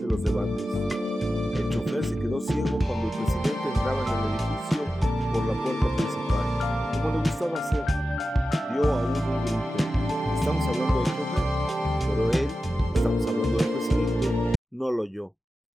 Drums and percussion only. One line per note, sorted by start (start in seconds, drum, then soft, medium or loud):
0.10 kick medium
0.10 cross-stick soft
0.26 kick medium
0.26 closed hi-hat medium
0.58 closed hi-hat medium
0.90 cross-stick medium
0.90 closed hi-hat medium
1.21 closed hi-hat medium
1.54 snare soft
1.70 snare soft
1.86 snare medium
2.02 snare medium
2.49 snare medium
2.65 snare medium
2.80 kick medium
2.80 crash medium
3.12 closed hi-hat medium
3.28 kick medium
3.44 snare loud
3.44 clap medium
3.44 closed hi-hat medium
3.75 kick medium
3.75 closed hi-hat medium
4.07 closed hi-hat medium
4.39 closed hi-hat medium
4.71 snare loud
4.71 clap medium
4.71 closed hi-hat medium
5.02 kick loud
5.02 closed hi-hat medium
5.20 snare soft
5.34 closed hi-hat medium
5.66 closed hi-hat medium
5.82 kick medium
5.98 snare loud
5.98 clap medium
5.98 closed hi-hat medium
6.29 kick medium
6.29 open hi-hat soft
6.61 closed hi-hat medium
6.93 closed hi-hat medium
7.25 snare loud
7.25 clap medium
7.25 closed hi-hat medium
7.42 closed hi-hat soft
7.56 closed hi-hat medium
7.72 kick medium
7.72 snare soft
7.88 kick medium
7.88 closed hi-hat medium
8.20 closed hi-hat medium
8.36 kick medium
8.52 snare loud
8.52 clap medium
8.52 closed hi-hat medium
8.83 kick medium
8.83 open hi-hat soft
9.15 closed hi-hat medium
9.47 closed hi-hat medium
9.79 snare loud
9.79 clap medium
9.79 closed hi-hat medium
9.94 kick medium
10.09 closed hi-hat medium
10.42 closed hi-hat medium
10.73 closed hi-hat medium
10.89 kick medium
11.05 snare loud
11.05 clap medium
11.05 closed hi-hat loud
11.37 kick medium
11.37 closed hi-hat medium
11.69 closed hi-hat medium
12.01 closed hi-hat medium
12.33 snare loud
12.33 clap medium
12.33 closed hi-hat medium
12.49 closed hi-hat medium
12.63 closed hi-hat medium
12.79 kick medium
12.96 kick loud
12.96 closed hi-hat medium
13.27 closed hi-hat medium
13.44 closed hi-hat medium
13.59 snare loud
13.59 clap medium
13.59 closed hi-hat medium
13.90 kick medium
13.90 closed hi-hat medium
14.07 closed hi-hat medium
14.22 snare soft
14.22 closed hi-hat medium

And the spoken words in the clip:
de los debates. El chofer se quedó ciego cuando el presidente entraba en el edificio por la puerta principal, como le gustaba hacer. Dio aún un grito. Estamos hablando del chofer. Pero él, estamos hablando del presidente, no lo oyó.